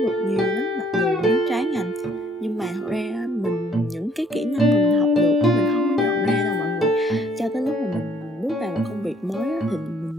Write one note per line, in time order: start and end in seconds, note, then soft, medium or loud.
0.00 0.30 G2 medium
0.00 0.36 A#3 soft
0.00 0.37 A4 loud
0.07 0.42 F4 soft
0.36 1.15 D2 medium
0.36 0.94 G4 loud
0.94 1.05 G4 medium
1.05 1.25 F#4 medium
1.19 1.98 D2 medium
1.23 1.74 F4 medium
1.23 2.90 A4 medium
1.75 2.60 F4 soft
2.04 2.83 D2 medium
2.61 3.70 F4 soft
2.88 3.67 D2 medium
3.45 3.76 A4 soft
3.73 4.51 A#2 medium
4.30 4.58 D4 soft
4.58 5.36 A#2 medium
4.58 5.14 D4 medium
5.16 6.27 D4 medium
5.41 6.19 A#2 medium
5.41 5.98 F4 medium
5.98 6.26 G4 medium
6.24 7.03 A#2 medium
6.24 6.81 G4 loud
6.81 10.11 A4 loud
7.10 7.88 A2 medium
7.66 8.48 C#4 soft
7.92 8.71 A2 medium
8.49 9.32 C#4 soft
8.76 9.55 A2 medium
9.33 10.11 C#4 soft
9.60 10.11 A2 medium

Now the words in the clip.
được nhiều lắm mặc dù nó trái ngành. Nhưng mà thật ra mình những cái kỹ năng mà mình học được mình không có nhận ra đâu mọi người. Cho tới lúc mà mình bước vào một công việc mới thì mình